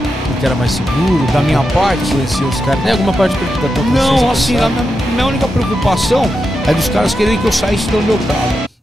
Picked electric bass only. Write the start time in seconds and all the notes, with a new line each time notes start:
0.05 B0
0.26 B0
0.46 C#1
0.87 D1
1.08 D1
1.29 E1
1.49 B0
1.70 B0
1.91 B0
2.11 B0
2.52 B1
2.73 A1
2.94 B0
3.35 B0
3.55 B0
3.76 F1
4.17 F#1
4.38 E1
4.59 D1
4.79 A#1
4.99 B0
5.21 B0
5.41 B0
5.83 B1
6.03 A1
6.24 B0
6.65 B0
6.86 B0
7.07 B0
7.47 D1
7.68 D#1
7.89 E1
8.10 C#1
8.30 B0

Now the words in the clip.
porque era mais seguro? Da minha parte? Tu conhecia os caras? É alguma parte da tua consciência Não, assim, a minha, minha única preocupação é dos caras quererem que eu saísse de onde eu tava.